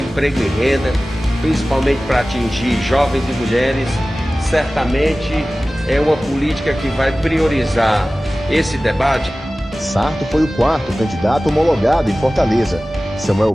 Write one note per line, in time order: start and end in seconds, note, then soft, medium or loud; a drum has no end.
0.06 0.33 A1 medium
0.06 0.30 A2 medium
0.06 0.30 E3 medium
0.06 open hi-hat medium
0.34 0.90 D#2 medium
0.34 0.92 D#3 loud
0.34 0.93 A#3 loud
0.34 0.93 D#4 loud
0.34 snare loud
0.34 open hi-hat medium
0.66 open hi-hat medium
0.93 1.22 A1 loud
0.93 1.22 A2 medium
0.93 1.22 E3 loud
0.93 1.22 A3 medium
0.93 kick loud
0.93 open hi-hat medium
1.23 1.78 A#1 loud
1.23 1.81 A#2 medium
1.23 1.81 F3 medium
1.23 1.82 A#3 medium
1.23 kick loud
1.23 open hi-hat medium
1.53 snare loud
1.53 open hi-hat medium
1.81 2.09 A1 medium
1.81 2.10 A2 medium
1.81 2.10 E3 medium
1.81 2.10 A3 medium
1.81 kick loud
1.81 open hi-hat medium
2.12 2.66 C2 loud
2.12 2.68 C3 medium
2.12 2.69 G3 loud
2.12 2.68 C4 medium
2.12 kick loud
2.12 open hi-hat medium
2.41 open hi-hat medium
2.68 3.24 F2 medium
2.68 3.26 F3 loud
2.68 3.27 C4 loud
2.68 3.27 F4 loud
2.68 snare loud
2.68 open hi-hat medium
3.00 open hi-hat medium
3.27 3.82 A#1 loud
3.27 3.85 A#2 medium
3.27 3.85 F3 medium
3.27 3.85 A#3 loud
3.31 snare medium
3.44 snare medium
3.59 high tom medium
3.73 high tom medium
3.85 4.13 A1 medium
3.85 4.14 A2 medium
3.85 4.15 E3 loud
3.85 4.15 A3 loud
3.85 4.34 A5 loud
3.85 mid tom medium
4.04 mid tom medium
4.15 4.43 D#2 medium
4.15 4.44 D#3 medium
4.15 4.44 A#3 medium
4.15 4.44 D#4 medium
4.15 floor tom loud
4.32 4.47 G5 loud
4.32 floor tom medium
4.45 4.69 A1 medium
4.45 4.73 A2 medium
4.45 4.73 E3 medium
4.45 4.73 A3 medium
4.45 4.76 E5 medium
4.45 kick loud
4.45 crash medium
4.74 4.97 A1 medium
4.74 5.00 A2 medium
4.74 5.01 E3 medium
4.79 5.06 E5 medium
4.90 kick medium
5.03 5.26 A1 medium
5.03 5.30 A2 medium
5.03 5.30 E3 medium
5.03 snare loud
5.03 open hi-hat soft
5.08 5.60 D5 medium
5.32 5.56 A1 medium
5.32 5.59 A2 medium
5.32 5.60 E3 medium
5.32 5.61 A3 medium
5.32 kick medium
5.50 snare soft
5.60 5.85 A1 medium
5.60 5.87 A2 medium
5.60 5.88 E3 medium
5.60 kick loud
5.60 open hi-hat soft
5.67 6.19 C5 medium
5.91 6.15 A1 medium
5.91 6.19 A2 medium
5.91 6.19 E3 medium
5.91 6.20 A3 medium
5.91 kick medium
6.22 6.44 A1 medium
6.22 6.48 A2 medium
6.22 6.48 E3 medium
6.22 snare loud
6.22 open hi-hat soft
6.50 6.73 G1 medium
6.50 6.78 G2 medium
6.50 6.78 D3 medium
6.50 6.79 G3 medium
6.50 6.79 D5 medium
6.50 kick medium
6.79 7.02 G1 medium
6.79 7.07 G2 medium
6.79 7.08 D3 medium
6.79 7.08 G3 medium
6.79 7.39 E5 medium
6.79 open hi-hat soft
7.09 7.32 G1 medium
7.09 7.35 G2 medium
7.09 7.35 D3 medium
7.23 kick medium
7.37 7.62 G1 medium
7.37 7.65 G2 medium
7.37 7.65 D3 medium
7.37 snare loud
7.37 open hi-hat soft
7.41 7.86 D5 medium
7.67 7.90 G1 medium
7.67 7.95 G2 medium
7.67 7.95 D3 medium
7.67 7.96 G3 medium
7.67 kick medium
7.86 7.97 C5 medium
7.95 8.20 G1 medium
7.95 8.24 G2 medium
7.95 8.58 D5 medium
7.95 kick loud
7.95 open hi-hat soft
7.99 8.24 D3 medium
8.26 8.49 G1 medium
8.26 8.54 G2 medium
8.26 8.54 D3 medium
8.26 8.55 G3 medium
8.26 kick medium
8.54 8.79 G1 medium
8.54 8.82 G2 medium
8.54 8.82 D3 medium
8.54 9.11 A5 medium
8.54 snare loud
8.54 open hi-hat soft
8.85 9.07 G1 medium
8.85 9.12 G2 medium
8.85 9.12 D3 medium
9.12 9.37 C2 medium
9.12 9.42 C3 medium
9.12 9.42 G3 medium
9.12 9.42 C4 medium
9.12 9.42 E5 medium
9.12 kick loud
9.12 open hi-hat soft
9.43 9.66 C2 medium
9.43 9.70 C3 medium
9.43 9.70 G3 medium
9.43 9.73 E5 medium
9.59 kick medium
9.72 9.96 C2 medium
9.72 9.99 C3 medium
9.72 10.00 G3 medium
9.72 10.33 D5 medium
9.72 snare loud
9.72 open hi-hat soft
10.02 10.25 C2 medium
10.02 10.30 C3 medium
10.02 10.30 G3 medium
10.02 10.30 C4 medium
10.02 kick medium
10.31 10.54 C2 medium
10.31 10.58 C3 medium
10.31 10.58 G3 medium
10.31 10.92 C5 medium
10.31 kick loud
10.31 open hi-hat soft
10.60 10.84 C2 medium
10.60 10.88 C3 medium
10.60 10.88 G3 medium
10.60 10.89 C4 medium
10.60 kick medium
10.90 11.13 C2 medium
10.90 11.16 C3 medium
10.90 11.16 G3 medium
10.90 11.46 G5 medium
10.90 snare loud
10.90 open hi-hat soft
11.19 11.42 F1 medium
11.19 11.45 C3 medium
11.19 11.45 G3 medium
11.34 snare soft
11.48 11.72 G1 medium
11.48 11.76 G2 medium
11.48 11.76 D3 medium
11.48 11.77 G3 medium
11.48 11.78 E5 medium
11.48 kick loud
11.48 open hi-hat soft
11.77 12.01 G1 medium
11.77 12.04 G2 medium
11.77 12.04 D3 medium
11.77 12.08 D5 medium
11.93 kick medium
12.06 12.31 G1 medium
12.06 12.33 G2 medium
12.06 12.33 D3 medium
12.06 12.68 G5 medium
12.06 snare medium
12.06 open hi-hat soft
12.36 12.59 G1 medium
12.36 12.64 G2 medium
12.36 12.64 D3 medium
12.36 12.64 G3 loud
12.36 kick medium
12.65 12.89 G1 medium
12.65 12.92 G2 medium
12.65 12.92 D3 medium
12.65 13.26 D5 medium
12.65 kick loud
12.65 open hi-hat soft
12.93 13.18 G1 medium
12.93 13.22 G2 medium
12.93 13.22 D3 medium
12.93 13.23 G3 medium
12.93 kick medium
13.22 13.46 G1 medium
13.22 13.51 G2 medium
13.22 13.51 D3 medium
13.22 13.51 A#5 medium
13.22 snare loud
13.22 open hi-hat soft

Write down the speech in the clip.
emprego e renda, principalmente para atingir jovens e mulheres, certamente é uma política que vai priorizar esse debate. Sarto foi o quarto candidato homologado em Fortaleza. Samuel